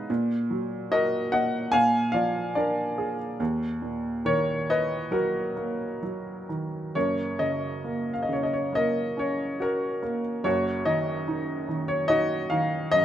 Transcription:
upright piano
Already playing: B3 D#4 G#4 B4 D#5 F5
0.10 A#2
0.50 F#3
0.92 F#4 A#4 D#5
1.32 A#2 D#5 F#5
1.72 A#2 F5 G#5
2.12 F3 D5 F5
2.55 D4 A#4 D5
2.98 G#4
3.40 D#2
3.82 A#2
4.25 D#3 A#4 C#5
4.70 B4 D#5
5.11 F#3 F#4 A#4
5.56 A#3
6.03 F#3
6.49 D#3
6.95 F#1 F#2 A#4 C#5
7.39 C#3 D#5
7.84 A#3
8.14 F5
8.22 D#5
8.29 C#3 C#5
8.43 D#5
8.53 C#5
8.73 A#3 D#5
8.77 A#4
9.17 C#4 C#5
9.60 F#4 A#4
10.02 A#3
10.44 F#1 F#2 F#4 C#5
10.85 D#3 D#5
11.28 D#4
11.69 D#3
11.88 C#5
12.08 D#4 F#4 D#5
12.50 D#3 F5
12.91 F#2 D#5

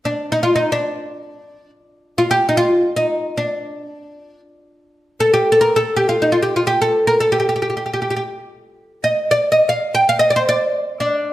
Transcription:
oud
0.05 D4
0.32 D#4
0.43 F4
0.56 D#4
0.72 D4
2.18 F4
2.31 G4
2.49 D#4
2.57 F4
2.96 D#4
3.37 D4
5.20 A4
5.34 G4
5.52 A4
5.61 A#4
5.76 A4
5.97 G4
6.09 F4
6.22 D#4
6.32 F4
6.42 G4
6.56 F4
6.67 G4
6.82 A4
7.07 A#4
7.20 A4
7.32 G4
7.40 G4
7.49 G4
7.56 G4
7.62 G4
7.70 G4
7.77 G4
7.86 G4
7.93 G4
8.02 G4
8.10 G4
8.16 G4
9.04 D#5
9.31 D5
9.52 D#5
9.69 F5
9.95 G5
10.09 F5
10.19 D#5
10.30 D5
10.36 C5
10.49 D5
11.00 D4

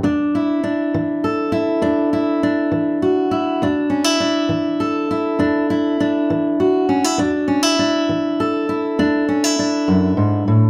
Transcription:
steel-string acoustic guitar
0.03 E2 D4
0.35 E4
0.64 D4
0.94 E3
1.24 A4
1.52 E4
1.82 E2 D4
2.13 E4
2.43 D4
2.72 E3
3.02 F#4
3.31 E4
3.62 E2 D4
3.90 C#4
4.04 E4
4.20 D4
4.49 E3
4.80 A4
5.11 E4
5.39 E2 D4
5.70 E4
6.00 D4
6.30 E3
6.60 F#4
6.89 C#4
7.04 E4
7.18 E2 D4
7.48 C#4
7.63 E4
7.79 D4
8.09 E3
8.40 A4
8.69 E4
8.99 E2 D4
9.29 C#4
9.44 E4
9.59 D4
9.88 F#2
10.17 G#2
10.48 A2

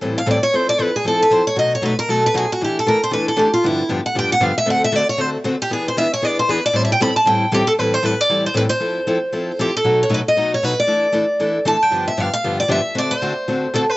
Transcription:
steel-string acoustic guitar
0.01 A2 E3 G3 C4 E4 A4
0.18 F5
0.26 A2 E3 G3 C4 E4 A4
0.31 D5
0.43 C#5
0.53 F3 C4 E4 A4 C5
0.69 D5
0.79 F3 C4 E4 A4 B4
0.96 G#4
1.04 F3 C4 E4 A4
1.22 B4
1.30 F3 C4 E4 A4 C5
1.47 C#5
1.56 B2 F#3 A3 D#4 F#4 D#5
1.75 C#5
1.82 B2 F#3 A3 D#4 F#4 B4
1.99 A#4
2.08 B2 F#3 A3 D#4 F#4 A4
2.26 B4
2.34 B2 F#3 A3 D#4 F#4 G#4
2.52 F#4
2.61 E3 A3 D4 E4 G4 A4
2.79 A4
2.86 E3 A3 D4 E4 A4 A#4
3.03 C5
3.11 E3 A3 D4 E4 A4 B4
3.28 A4
3.36 E3 A3 D4 E4 G4 A4
3.54 F4
3.63 G2 D3 F3 B3 D4 E4 G4
3.89 G2 D3 F3 B3 D4 G4
4.06 F#5
4.15 G2 D3 F3 B3 D4 G4 G5
4.32 F#5
4.40 G2 D3 F3 B3 D4 G4 F5
4.58 E5
4.66 D3 A3 C4 F#4 A4
4.70 F#5
4.84 E5
4.92 D3 A3 C4 F#4 A4 D5
5.09 C#5
5.18 D3 A3 C4 F#4 A4 C5
5.44 D3 A3 C4 F#4 A4
5.62 G4
5.70 E3 B3 D4 G#4
5.88 C5
5.97 E3 B3 D4 G#4 E5
6.14 C#5
6.22 E3 B3 D4 G#4 D5
6.39 C5
6.49 E3 B3 D4 G#4 B4
6.66 D5
6.73 A2 E3 G3 C4 E4 A4 C5
6.85 E5
6.92 G5
7.00 A2 E3 G3 C4 E4 A4 B5
7.16 A5
7.25 A2 E3 G3 C4 E4 A4 G5
7.52 A2 E3 G3 C4 E4 G4 A4
7.67 A4
7.78 A2 E3 G3 C4 E4 A4 B4
7.94 C5
8.03 A2 E3 G3 C4 E4 A4 B4
8.21 D5
8.29 A2 E3 G3 C4 E4 A4
8.46 C5
8.54 A2 E3 G3 C4 E4 A4 B4
8.69 C5
8.80 F3 C4 E4 A4
9.07 F3 C4 E4 A4
9.32 F3 C4 E4 A4
9.59 F3 C4 E4 G4 A4
9.77 A4
9.84 B2 F#3 A3 D#4 F#4
10.03 C#5
10.09 B2 F#3 A3 D#4 F#4
10.14 B4
10.28 D#5
10.37 B2 F#3 A3 D#4 F#4
10.54 C#5
10.63 B2 F#3 A3 D#4 F#4 B4
10.79 D5
10.87 E3 A3 D4 E4 A4
11.12 E3 A3 D4 E4 A4
11.40 E3 A3 D4 E4 A4
11.65 E3 A3 D4 E4 A4 A5
11.83 G5
11.91 G2 D3 F3 B3 D4 G4
12.08 E5
12.17 G2 D3 F3 B3 D4 G4 F5
12.33 F5
12.44 G2 D3 F3 B3 D4 G4
12.60 D5
12.68 G2 D3 F3 B3 D4 G4 E5
12.95 D3 A3 C4 F#4 A4 D5
13.11 C5
13.22 D3 A3 C4 F#4 A4
13.48 D3 A3 C4 F#4 A4
13.74 D3 A3 C4 F#4 A4
13.89 B4

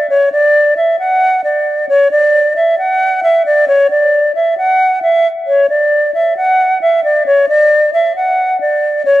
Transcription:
flute
0.10 C#5
0.32 D5
0.77 E5
0.99 F#5
1.44 D5
1.89 C#5
2.11 D5
2.56 E5
2.78 F#5
3.23 E5
3.46 D5
3.68 C#5
3.90 D5
4.35 E5
4.58 F#5
5.02 E5
5.47 C#5
5.70 D5
6.14 E5
6.37 F#5
6.82 E5
7.04 D5
7.26 C#5
7.49 D5
7.93 E5
8.16 F#5
8.61 D5
9.05 C#5

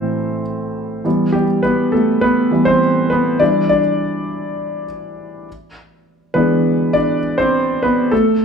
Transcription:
grand piano
Already playing: A2 E3 A3 C4 A4 C5
1.05 E3 G3 B3
1.32 G3 G4
1.63 B3 B4
1.92 A3 A4
2.21 B3 B4
2.51 E3 G3 B3
2.65 C4 C5
3.10 B3 B4
3.40 E3 G3 D4 E4 D5
3.69 D4 D5
6.34 E3 G#3 B3 D4 B4
6.93 D4 D5
7.38 C4 C5
7.83 B3 B4
8.11 A3 A4

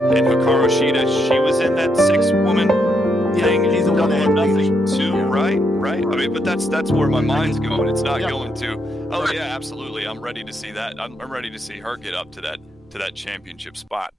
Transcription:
upright piano
Already playing: C3 D5
0.10 C4 A#4
0.26 F4 C5
0.46 G4 A#4
0.63 F4 A4
0.81 C4
0.98 G4
1.15 A4
1.31 G4 C5
1.47 F4
1.64 C4
1.83 F4
1.98 G2 D5
2.16 A#3
2.33 G3
2.51 A3
2.69 A#3 C5
2.86 G3
3.05 F4
3.25 G4
3.43 F4 A#4
3.65 A#3
3.86 G3
4.06 A#3
4.26 G2 A4
4.47 G3
4.69 A#3
4.92 C4
5.13 A#3 G4
5.34 G3
5.54 F4
5.78 G4
5.98 F4
6.22 A#3
6.44 G3
6.68 A#3
6.89 D2 A2
7.76 F4 A4 C5

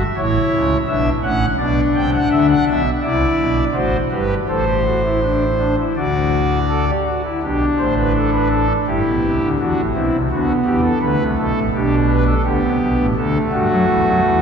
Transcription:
pipe organ
0.16 A1 A2 E4 C#5
0.52 C#2 C#3
0.87 B1 B2 D4 E5
1.23 A1 A2 C#4 F#5
1.58 B1 B2 D4 D5
1.95 C2 C3 G5
2.14 F#5
2.31 D2 D3 E5
2.49 F#5
2.67 B1 B2 E5
3.03 C2 C3 E4 D5
3.39 B1 B2
3.74 A1 A2 F#4 C5
4.12 G1 G2 G4 B4
4.49 A1 A2 A4 C5
4.67 G4
4.86 F#4
5.04 E4
5.22 D4
5.59 D4
5.77 E4
5.96 D2 D3 F#4 D5
6.69 A4
6.88 G4
7.07 F#4
7.24 E4
7.42 B1 B2 D4 G4
7.79 A1 A2 C5
7.97 B4
8.15 A4
8.33 B4
8.51 A4
8.87 G1 G2 E4 G4
9.05 B1 B2
9.23 C2 C3
9.41 D2 D3
9.59 E2 E3 D4 F#4
9.77 A1 A2
9.94 B1 B2 C4 E4
10.13 C2 C3
10.31 D2 D3 B3 F#4
10.65 E2 E3 G4
10.83 A4
11.01 D2 D3 A3 B4
11.19 C2 C3
11.37 B1 B2 A4
11.55 A1 A2
11.73 B1 B2 D4 G4
12.09 B4
12.27 A4
12.44 D2 D3 B3 G4
12.62 C2 C3
12.80 B1 B2
12.98 A1 A2
13.16 D2 D3 A3 A4
13.52 G2 G3 F#4
13.70 F#2 F#3
13.88 E2 E3
14.06 F#2 F#3
14.24 E2 E3

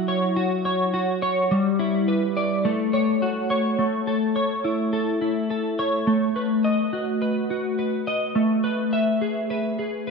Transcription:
clean electric guitar
Already playing: F#3 E4 F#4
0.08 C#5
0.36 F#4
0.65 C#5
0.94 F#4
1.22 C#5
1.51 G3
1.79 E4
2.08 B4
2.37 D5
2.65 A3
2.93 C#5
3.22 F#4
3.50 C#5
3.79 A3
4.07 A4
4.36 C#5
4.64 E4
4.93 A4
5.21 E4
5.50 A4
5.79 C#5
6.07 A3
6.36 B4
6.64 D#5
6.93 F#4
7.22 B4
7.50 F#4
7.79 B4
8.07 D#5
8.35 A3
8.64 B4
8.93 E5
9.21 G#4
9.50 B4
9.79 G#4

